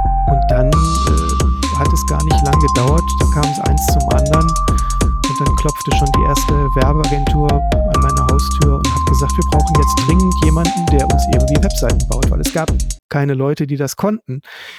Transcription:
0.00 0.25 G5 medium
0.05 0.27 F1 loud
0.27 0.49 G#1 loud
0.27 0.47 F5 medium
0.50 0.72 F1 loud
0.50 0.70 D#5 medium
0.73 1.06 C2 loud
0.73 1.59 D6 loud
0.73 kick loud
0.73 closed hi-hat medium
0.73 crash medium
0.84 closed hi-hat medium
0.95 closed hi-hat medium
1.07 1.39 C2 loud
1.07 kick medium
1.07 closed hi-hat medium
1.17 closed hi-hat medium
1.29 closed hi-hat medium
1.40 1.64 C2 loud
1.40 kick loud
1.40 closed hi-hat medium
1.63 1.84 D#2 loud
1.63 2.26 C6 medium
1.63 snare loud
1.63 closed hi-hat medium
1.75 closed hi-hat medium
1.85 2.29 C2 loud
1.85 kick medium
1.85 closed hi-hat medium
1.97 closed hi-hat medium
2.08 closed hi-hat medium
2.20 closed hi-hat medium
2.31 2.52 C2 loud
2.31 2.50 G5 medium
2.31 kick loud
2.31 closed hi-hat medium
2.38 closed hi-hat medium
2.46 closed hi-hat medium
2.53 2.77 C2 loud
2.53 3.39 C6 loud
2.53 kick loud
2.53 closed hi-hat medium
2.61 closed hi-hat medium
2.68 closed hi-hat medium
2.75 2.87 C3 loud
2.75 snare medium
2.75 closed hi-hat medium
2.87 3.19 C2 loud
2.87 kick medium
2.87 closed hi-hat medium
2.98 closed hi-hat medium
3.10 closed hi-hat medium
3.20 3.42 C2 loud
3.20 kick loud
3.20 open hi-hat medium
3.43 3.86 G5 medium
3.43 snare loud
3.43 closed hi-hat medium
3.55 closed hi-hat medium
3.66 3.87 C2 loud
3.66 kick medium
3.66 closed hi-hat medium
3.78 closed hi-hat medium
3.88 4.10 C2 loud
3.88 4.08 F5 medium
3.88 kick loud
3.88 closed hi-hat medium
4.00 closed hi-hat medium
4.11 4.33 C2 loud
4.11 4.31 D#5 medium
4.11 kick loud
4.11 closed hi-hat medium
4.18 closed hi-hat medium
4.26 closed hi-hat medium
4.33 4.67 F1 loud
4.33 5.20 D6 medium
4.33 kick loud
4.33 closed hi-hat medium
4.41 closed hi-hat medium
4.49 closed hi-hat medium
4.56 closed hi-hat medium
4.68 5.00 F1 loud
4.68 kick medium
4.68 closed hi-hat medium
4.78 closed hi-hat medium
4.90 closed hi-hat medium
5.01 5.23 F1 loud
5.01 kick loud
5.01 closed hi-hat medium
5.24 5.87 C6 medium
5.24 snare loud
5.24 closed hi-hat medium
5.36 closed hi-hat medium
5.46 5.68 F1 loud
5.46 kick medium
5.46 closed hi-hat medium
5.58 closed hi-hat medium
5.69 closed hi-hat medium
5.81 closed hi-hat medium
5.91 6.13 F1 loud
5.91 6.11 G5 medium
5.91 kick loud
5.91 closed hi-hat medium
5.99 closed hi-hat medium
6.06 closed hi-hat medium
6.14 6.47 F1 loud
6.14 7.00 C6 loud
6.14 kick loud
6.37 snare medium
6.48 6.80 F1 loud
6.48 kick medium
6.82 7.25 F1 loud
6.82 kick loud
7.04 7.47 G5 medium
7.04 snare loud
7.27 7.48 F1 loud
7.27 kick medium
7.49 7.71 G#1 loud
7.49 7.69 F5 medium
7.49 kick loud
7.72 7.94 F1 loud
7.72 7.91 D#5 medium
7.72 kick loud
7.94 8.28 C2 loud
7.94 8.81 D6 loud
7.94 kick loud
7.94 closed hi-hat medium
8.02 closed hi-hat medium
8.09 closed hi-hat medium
8.17 closed hi-hat medium
8.29 8.61 C2 loud
8.29 kick medium
8.29 closed hi-hat medium
8.39 closed hi-hat medium
8.51 closed hi-hat medium
8.62 8.86 C2 loud
8.62 kick loud
8.62 closed hi-hat medium
8.84 9.06 D#2 loud
8.84 9.48 C6 medium
8.84 snare loud
8.84 closed hi-hat medium
8.97 closed hi-hat medium
9.07 9.50 C2 loud
9.07 kick medium
9.07 closed hi-hat medium
9.19 closed hi-hat medium
9.30 closed hi-hat medium
9.42 closed hi-hat medium
9.52 9.74 C2 loud
9.52 9.72 G5 medium
9.52 kick loud
9.52 closed hi-hat medium
9.60 closed hi-hat medium
9.67 closed hi-hat medium
9.75 9.99 C2 loud
9.75 10.61 C6 medium
9.75 kick loud
9.75 closed hi-hat medium
9.82 closed hi-hat medium
9.90 closed hi-hat medium
9.97 10.09 C3 loud
9.97 snare medium
9.97 closed hi-hat medium
10.09 10.41 C2 loud
10.09 kick medium
10.09 closed hi-hat medium
10.20 closed hi-hat medium
10.32 closed hi-hat medium
10.42 10.64 C2 loud
10.42 kick loud
10.42 open hi-hat medium
10.65 11.07 G5 medium
10.65 snare loud
10.65 closed hi-hat medium
10.77 closed hi-hat medium
10.87 11.09 C2 loud
10.87 kick medium
10.87 closed hi-hat medium
10.99 closed hi-hat medium
11.10 11.32 C2 loud
11.10 11.30 F5 medium
11.10 kick loud
11.10 closed hi-hat medium
11.22 closed hi-hat medium
11.33 11.54 C2 loud
11.33 11.52 D#5 medium
11.33 kick loud
11.33 closed hi-hat medium
11.40 closed hi-hat medium
11.48 closed hi-hat medium
11.55 11.88 F1 loud
11.55 kick loud
11.55 closed hi-hat medium
11.63 closed hi-hat medium
11.70 closed hi-hat soft
11.78 closed hi-hat medium
11.90 12.22 F1 loud
11.90 kick medium
11.90 closed hi-hat medium
12.00 closed hi-hat medium
12.12 closed hi-hat medium
12.23 12.45 F1 loud
12.23 kick loud
12.23 closed hi-hat medium
12.45 snare loud
12.45 closed hi-hat medium
12.57 closed hi-hat medium
12.68 12.90 F1 loud
12.68 kick medium
12.68 closed hi-hat medium
12.80 closed hi-hat medium
12.90 closed hi-hat medium

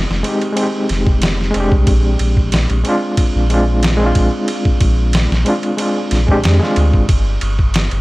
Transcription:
0.00 0.19 G#3 medium
0.00 0.21 C4 medium
0.00 0.22 D#4 medium
0.00 0.24 F4 medium
0.10 0.23 F1 medium
0.10 snare soft
0.23 0.52 G#3 medium
0.23 0.53 C4 medium
0.23 0.54 D#4 medium
0.23 ride medium
0.28 0.55 G4 medium
0.41 ride soft
0.53 1.49 G#3 medium
0.53 1.51 C4 medium
0.53 ride medium
0.59 1.52 D#4 medium
0.59 1.54 G4 medium
0.89 1.05 F1 medium
0.89 snare soft
0.89 ride medium
1.07 1.52 F1 medium
1.07 kick medium
1.22 snare loud
1.22 ride medium
1.41 snare soft
1.51 2.80 G#3 medium
1.51 2.81 C4 medium
1.51 ride medium
1.55 1.70 F1 medium
1.55 2.83 D4 medium
1.60 2.84 G4 medium
1.72 1.86 C2 medium
1.72 kick medium
1.87 2.16 A#1 medium
1.87 kick loud
1.87 ride medium
2.19 2.67 A#1 medium
2.19 ride medium
2.37 kick medium
2.52 snare loud
2.52 ride medium
2.70 2.84 A#1 medium
2.70 ride soft
2.84 3.46 G#3 medium
2.84 3.47 C4 medium
2.84 3.48 D4 medium
2.84 ride medium
2.89 3.49 F4 loud
3.17 kick loud
3.17 ride medium
3.36 4.13 A#1 medium
3.49 3.96 G#3 medium
3.49 3.96 C4 medium
3.49 3.97 D4 medium
3.49 ride medium
3.54 3.98 F4 medium
3.83 snare loud
3.83 ride medium
3.97 5.41 G#3 medium
3.97 5.42 C4 medium
4.03 5.44 D4 medium
4.03 5.45 F4 loud
4.15 4.31 A#1 medium
4.15 kick medium
4.15 ride medium
4.48 ride medium
4.65 kick medium
4.80 5.27 A#1 medium
4.80 kick medium
4.80 ride medium
5.13 snare loud
5.13 ride medium
5.31 5.45 A#1 medium
5.31 snare medium
5.45 5.74 G#3 medium
5.45 5.75 C4 medium
5.45 5.76 D4 medium
5.45 ride medium
5.49 5.77 F4 medium
5.63 ride soft
5.77 6.24 G#3 medium
5.77 6.25 C4 medium
5.77 6.26 D4 medium
5.77 ride medium
5.82 6.27 F4 medium
6.11 6.27 A#1 medium
6.11 snare soft
6.11 ride medium
6.27 6.44 A#1 medium
6.27 6.56 G#3 medium
6.27 6.57 C4 medium
6.27 6.58 D4 medium
6.27 kick medium
6.31 6.59 G4 medium
6.44 6.60 F2 medium
6.44 snare loud
6.44 ride medium
6.59 7.06 G#3 medium
6.59 7.07 C4 medium
6.59 7.08 D4 medium
6.59 snare soft
6.64 7.09 F4 loud
6.76 6.92 D2 loud
6.76 ride medium
6.94 7.07 G#1 medium
6.94 kick medium
7.09 7.38 G1 medium
7.09 kick loud
7.09 ride medium
7.41 7.89 G1 medium
7.41 ride medium
7.59 kick medium
7.74 snare loud
7.74 ride medium
7.91 8.01 G1 medium
7.91 ride soft

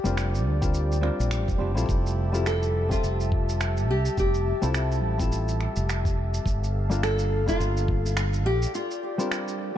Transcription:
0.00 0.58 G3 medium
0.00 0.43 G4 medium
0.00 6.42 G4 medium
0.00 1.86 D5 medium
0.05 0.46 F1 medium
0.05 0.58 C4 medium
0.05 0.59 D4 medium
0.05 0.59 F4 medium
0.05 0.59 A#4 medium
0.05 shaker medium
0.17 finger snap medium
0.17 shaker medium
0.35 shaker soft
0.46 1.09 D2 medium
0.61 1.00 G3 medium
0.61 1.00 C4 medium
0.61 1.01 D4 medium
0.61 1.01 F4 medium
0.61 1.01 A#4 medium
0.61 kick loud
0.61 shaker medium
0.74 shaker medium
0.92 shaker soft
1.01 1.56 G3 medium
1.01 1.57 C4 medium
1.01 1.57 D4 medium
1.01 1.57 F4 medium
1.01 1.58 A#4 medium
1.01 finger snap soft
1.20 1.48 A#1 medium
1.20 shaker medium
1.31 finger snap medium
1.31 shaker medium
1.48 1.56 F1 medium
1.48 kick loud
1.48 shaker soft
1.58 1.77 F1 medium
1.58 1.72 G3 medium
1.58 1.72 C4 medium
1.58 1.72 D4 medium
1.58 1.73 F4 medium
1.58 1.73 G4 medium
1.74 1.84 A#1 medium
1.74 2.29 G3 medium
1.74 2.29 C4 medium
1.74 2.30 E4 medium
1.74 2.30 F4 medium
1.74 2.30 A4 medium
1.74 shaker medium
1.89 2.96 F1 loud
1.89 6.42 E5 medium
1.89 6.42 A5 medium
1.89 kick loud
1.89 shaker medium
2.07 shaker soft
2.32 2.86 G3 medium
2.32 2.87 C4 medium
2.32 2.87 E4 medium
2.32 2.87 F4 medium
2.32 2.88 A4 medium
2.32 shaker medium
2.46 2.91 A4 loud
2.46 finger snap medium
2.46 shaker medium
2.63 shaker soft
2.89 4.57 G3 medium
2.89 4.58 C4 medium
2.89 3.90 F4 medium
2.89 4.59 F4 medium
2.89 4.59 E5 medium
2.89 kick loud
2.89 shaker medium
2.93 4.60 A4 medium
3.04 3.89 F1 medium
3.04 shaker medium
3.20 shaker soft
3.32 kick loud
3.49 shaker medium
3.61 finger snap medium
3.61 shaker medium
3.77 shaker soft
3.89 4.08 C2 medium
3.89 4.18 G4 medium
4.06 shaker medium
4.18 4.52 F1 loud
4.18 5.29 G4 medium
4.18 kick loud
4.18 shaker medium
4.34 shaker soft
4.62 5.04 C2 medium
4.62 5.15 G3 medium
4.62 5.16 C4 medium
4.62 5.16 E4 medium
4.62 5.16 F4 medium
4.62 5.17 A4 medium
4.62 shaker medium
4.74 finger snap medium
4.74 shaker medium
4.92 shaker soft
5.04 5.67 A1 medium
5.18 6.44 G3 medium
5.18 6.44 C4 medium
5.18 6.45 E4 medium
5.18 6.46 F4 medium
5.18 kick medium
5.18 shaker medium
5.23 6.46 A4 medium
5.32 shaker medium
5.48 shaker soft
5.61 finger snap soft
5.76 6.38 F1 medium
5.76 shaker medium
5.89 finger snap medium
5.89 shaker medium
6.05 kick loud
6.05 shaker soft
6.34 shaker medium
6.45 7.52 G1 loud
6.45 8.44 A4 medium
6.45 8.44 F5 medium
6.45 kick loud
6.45 shaker medium
6.64 shaker soft
6.90 7.44 G3 medium
6.90 7.44 A#3 medium
6.90 7.44 D4 medium
6.90 7.44 F4 medium
6.90 7.45 A4 medium
6.90 shaker medium
7.03 7.48 A4 loud
7.03 finger snap medium
7.03 shaker medium
7.19 shaker soft
7.46 8.44 G3 medium
7.46 8.44 A#3 medium
7.46 8.45 D4 medium
7.46 8.14 F4 medium
7.46 8.45 F4 medium
7.46 kick medium
7.46 shaker medium
7.51 8.46 A4 medium
7.60 8.46 G1 medium
7.60 shaker medium
7.77 shaker soft
7.88 kick loud
8.06 shaker medium
8.17 finger snap loud
8.17 shaker medium
8.34 shaker soft
8.46 8.65 A#1 medium
8.46 9.77 G4 medium
8.46 8.73 G4 loud
8.46 9.77 D5 medium
8.62 shaker medium
8.75 9.77 F4 loud
8.75 shaker medium
8.91 shaker soft
9.18 9.72 G3 medium
9.18 9.72 C4 medium
9.18 9.73 D4 medium
9.18 9.73 F4 medium
9.18 9.73 A#4 medium
9.18 shaker medium
9.31 finger snap loud
9.31 shaker medium
9.48 shaker soft

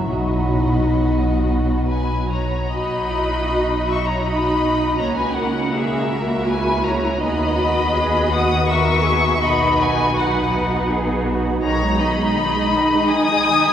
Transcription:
0.08 2.52 B1 medium
0.08 2.51 B2 soft
0.08 2.34 F#3 soft
0.08 2.47 F#3 soft
0.08 2.38 D#4 soft
0.08 1.82 F#4 soft
0.08 1.87 D#5 soft
0.08 1.83 B5 medium
1.86 2.26 B4 soft
1.86 2.27 G#5 medium
2.30 2.72 C#5 soft
2.30 2.72 A#5 medium
2.71 4.95 B1 medium
2.71 4.20 D#4 soft
2.71 3.08 F#4 soft
2.71 4.20 F#4 medium
2.71 3.84 D#5 medium
2.71 3.87 B5 medium
3.11 3.49 E4 soft
3.49 4.99 D#4 soft
3.87 4.05 E5 medium
3.87 4.05 C#6 medium
4.05 4.24 C#5 medium
4.05 4.24 A#5 medium
4.23 4.97 D#4 soft
4.23 4.97 F#4 soft
4.23 4.98 D#5 medium
4.23 4.98 B5 medium
4.97 7.22 C#2 medium
4.97 5.71 A#3 soft
4.97 5.71 C#4 medium
4.97 5.71 F#4 soft
4.97 5.17 C#5 medium
4.97 5.16 A#5 medium
5.16 5.35 B4 medium
5.16 5.34 G#5 medium
5.33 5.71 A#4 soft
5.33 5.71 F#5 medium
5.71 7.19 A#3 soft
5.71 7.19 F#4 soft
5.71 6.09 G#4 medium
5.71 6.45 A#4 medium
5.71 6.46 E5 medium
6.09 6.47 F#4 medium
6.45 7.21 E4 medium
6.45 6.85 B4 medium
6.45 6.84 G#5 medium
6.84 7.21 C#5 medium
6.84 7.21 A#5 medium
7.20 9.42 D#2 medium
7.20 9.38 B3 medium
7.20 7.57 D#4 medium
7.20 9.38 F#4 medium
7.20 8.28 D#5 medium
7.20 8.29 B5 medium
7.56 7.93 F#4 medium
7.93 8.30 G#4 medium
8.30 8.67 F#4 medium
8.30 8.67 F#5 medium
8.30 8.68 D#6 medium
8.66 9.03 A#4 medium
8.66 9.40 E5 medium
8.66 9.40 C#6 medium
9.04 9.41 G#4 medium
9.41 11.63 B1 medium
9.41 10.16 B3 medium
9.41 10.16 D#4 medium
9.41 10.91 F#4 medium
9.41 9.79 D#5 medium
9.41 9.79 B5 medium
9.79 10.15 B4 medium
9.79 10.17 G#5 medium
10.16 11.61 B3 medium
10.16 11.61 D#4 medium
10.16 10.89 B4 medium
10.16 10.91 F#5 medium
10.91 11.28 G#4 medium
11.27 11.64 F#4 medium
11.63 12.24 B1 medium
11.63 11.81 D#3 medium
11.63 13.73 D#4 medium
11.63 11.97 C#5 medium
11.63 11.98 A#5 medium
11.82 12.00 G#3 medium
11.98 12.18 D#3 medium
11.98 13.10 D#5 medium
11.98 13.10 B5 medium
12.17 12.36 G#3 medium
12.35 12.54 D#3 medium
12.54 12.73 G#3 medium
12.73 12.92 D#3 medium
12.92 13.11 G#3 medium
13.09 13.30 D#3 medium
13.09 13.73 G#5 medium
13.09 13.73 D#6 loud
13.30 13.49 G#3 medium
13.49 13.68 D#3 medium
13.67 13.73 G#3 medium

